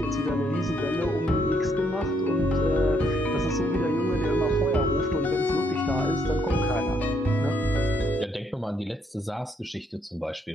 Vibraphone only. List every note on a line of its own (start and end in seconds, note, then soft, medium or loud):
0.00 1.24 D#4 medium
1.27 2.00 F#4 medium
2.01 3.03 F#4 medium
3.00 4.20 A#4 medium
4.24 4.76 G#4 medium
4.75 6.30 F#4 medium
6.25 6.51 A#4 medium
6.50 7.79 B4 medium
7.75 7.98 C#5 medium
7.99 8.23 B4 medium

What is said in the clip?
jetzt wieder eine Riesenwelle um nichts gemacht und äh, das ist so wie der Junge, der immer Feuer ruft und wenn es wirklich da ist, dann kommt keiner. Ne? Ja, denk nur mal an die letzte SARS-Geschichte zum Beispiel.